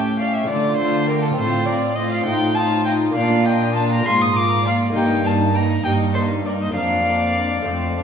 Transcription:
Already playing: lute A2 C#4 E4 G4, cello section A2, viola section C#4, violin section G4, violin G5
0.19 viola section C#4, violin section G4 D5, violin F5
0.34 violin section C#5, violin E5
0.44 lute A3 D4 F4, violin D5
0.49 lute D3, cello section D3, viola section A3, violin section F4 A4
0.77 viola section A3, violin section F4 A4, violin C5
1.07 viola section A3, violin section F4 G4, violin A#4
1.22 violin section F4, violin A4
1.33 lute C4 F4, violin C5
1.37 cello section A2, lute A2, viola section C4, violin section F4 A4
1.66 viola section C4, violin section F4 A#4, violin D5
1.96 viola section C4, violin section F4 C5, violin D#5
2.10 violin section D5, violin F5
2.22 lute C4 D#4 F4, violin G5
2.26 cello section A2, lute A2, viola section D#4, violin section F4 D#5
2.55 viola section D#4, violin section F4 F5, violin A5
2.85 viola section D#4, violin section F4 D#5, violin G5
3.11 lute A#3 D4 A#4, violin F5
3.15 lute A#2, cello section A#2, viola section D4, violin section F4 D5
3.44 viola section D4, violin section F4 D#5, violin G5
3.74 viola section D4, violin section F4 F5, violin A5
3.91 violin section G5, violin A#5
4.01 lute A#3 F4 A#4, violin section F4
4.05 lute G#2, cello section G#2, viola section A#3, violin section G#5, violin C6
4.19 violin section C6, violin D#6
4.33 viola section A#3, violin section F4 A#5, violin D6
4.64 viola section A#3, violin section F4 D5, violin F5
4.90 lute A#3 D#4 A#4, violin section D#4
4.94 lute G2, cello section G2, viola section A#3, violin section D#5, violin G5
5.23 viola section A#3, violin section D#4 F5, violin A5
5.53 viola section A#3, violin section D#4 G5, violin A#5
5.83 lute G2, cello section G2, viola section A#3, violin section D#4 D#5, violin G5
6.13 viola section A#3, violin section D#4 A4, violin C5
6.44 viola section A#3, violin section D#4 A#4, violin D5
6.61 violin section C5, violin D#5
6.71 lute A#3 D4 A#4
6.75 lute F2, cello section F2, viola section A#3, violin section D4 D5, violin F5
7.05 viola section A#3, violin section D4
7.36 viola section A#3, violin section D4
7.62 lute A3 C4 C5
7.66 lute F2, cello section F2, viola section A3, violin section C4
7.97 viola section A3, violin section D4

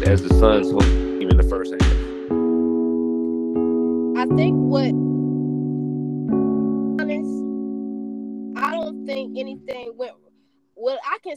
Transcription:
Already playing: tine electric piano C#4 F4 G#4
0.05 analog synth bass F#2, closed hi-hat
0.18 closed hi-hat
0.31 tine electric piano C#4 F#4 A4, kick
0.80 kick, snare
1.31 kick
1.81 kick, snare
2.31 tine electric piano B3 E4 G#4
3.56 tine electric piano B3 E4 G#4
4.31 tine electric piano D3 B3 D4 F#4
6.29 tine electric piano A3 C#4 F#4

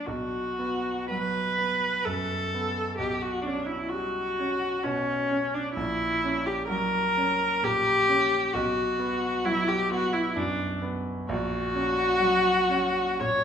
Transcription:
0.06 grand piano B1, viola F#4
0.59 grand piano B3
1.10 grand piano F#3, viola B4
1.58 grand piano B3
2.06 grand piano F#2, viola A4
2.54 grand piano B3
2.98 grand piano B1, viola G4
3.22 viola F#4
3.42 viola D4
3.46 grand piano C#4
3.66 viola E4
3.89 viola F#4
3.93 grand piano G3
4.40 grand piano C#4
4.84 grand piano B2, viola C#4
5.31 grand piano C#4
5.54 viola D4
5.74 grand piano A#1, viola E4
6.24 grand piano C#4
6.46 viola G4
6.68 grand piano F#3, viola A#4
7.17 grand piano C#4
7.63 grand piano A#2, viola G4
8.09 grand piano C#4
8.53 grand piano B1, viola F#4
8.99 grand piano B3
9.45 grand piano F#3, viola E4
9.68 viola G4
9.91 grand piano B3, viola F#4
10.13 viola E4
10.36 grand piano F#2, viola D4
10.82 grand piano B3
11.29 grand piano A#1, viola F#4
11.75 grand piano C#4
12.20 grand piano F#3
12.69 grand piano C#4
13.20 grand piano A#2, viola C#5

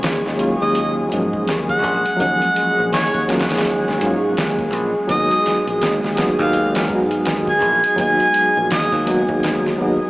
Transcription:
Already playing: reed electric piano F#3 A#3 C#4 F4, ambient pad G#3 G#4
0.03 fingered electric bass D#2, snare, closed hi-hat
0.26 fingered electric bass D#2, snare
0.37 reed electric piano F#3 A#3 C#4 F4, closed hi-hat
0.61 fingered electric bass D#2, harmonica D#5
0.75 closed hi-hat
1.09 reed electric piano F#3 A#3, closed hi-hat
1.13 fingered electric bass G#2, reed electric piano F3 C#4
1.33 kick
1.48 fingered electric bass D#2, snare, closed hi-hat
1.69 harmonica F#5, kick
1.84 fingered electric bass A#1, kick, closed hi-hat
2.06 closed hi-hat
2.17 fingered electric bass D#2, reed electric piano F#3 A#3, kick, closed hi-hat
2.21 reed electric piano F3 C#4, harmonica F#5
2.42 closed hi-hat
2.56 closed hi-hat
2.78 fingered electric bass A#1
2.92 fingered electric bass D#2, harmonica C#5, snare, closed hi-hat
3.14 fingered electric bass D#2, kick
3.28 reed electric piano F#3 A#3 C#4 F4, snare, closed hi-hat
3.39 snare, closed hi-hat
3.50 fingered electric bass D#2, snare, closed hi-hat
3.57 snare, closed hi-hat
3.65 closed hi-hat
3.88 snare
3.99 fingered electric bass G#2, reed electric piano F#3 A#3, closed hi-hat
4.04 reed electric piano C#4 F4
4.37 fingered electric bass D#2, snare, closed hi-hat
4.59 kick
4.73 fingered electric bass A#1, closed hi-hat
5.07 fingered electric bass D#2, reed electric piano F#3 B3, harmonica D#5, kick, closed hi-hat
5.12 reed electric piano D#4 F#4
5.31 closed hi-hat
5.46 snare, closed hi-hat
5.67 fingered electric bass A#1, closed hi-hat
5.81 fingered electric bass D#2, snare, closed hi-hat
6.04 fingered electric bass D#2, snare
6.17 reed electric piano F#3 B3 D#4 F#4, snare, closed hi-hat
6.39 fingered electric bass D#2, harmonica F5, kick
6.53 closed hi-hat
6.75 snare, closed hi-hat
6.87 fingered electric bass G#2, reed electric piano F#3 B3, kick
6.92 reed electric piano D#4 F#4
7.11 closed hi-hat
7.25 fingered electric bass D#2, snare, closed hi-hat
7.47 harmonica G#5, kick
7.62 fingered electric bass A#1, kick, closed hi-hat
7.84 closed hi-hat
7.96 fingered electric bass D#2, reed electric piano F#3 B3, kick, closed hi-hat
8.00 reed electric piano D#4 F#4, harmonica G#5
8.20 closed hi-hat
8.34 closed hi-hat
8.57 fingered electric bass A#1
8.70 fingered electric bass D#2, harmonica D#5, snare, closed hi-hat
8.92 fingered electric bass D#2, kick
9.06 reed electric piano F#3 B3 D#4 F#4, closed hi-hat
9.29 fingered electric bass D#2, kick
9.43 snare, closed hi-hat
9.66 snare
9.78 fingered electric bass D#2, reed electric piano F#3 B3 D#4 F#4

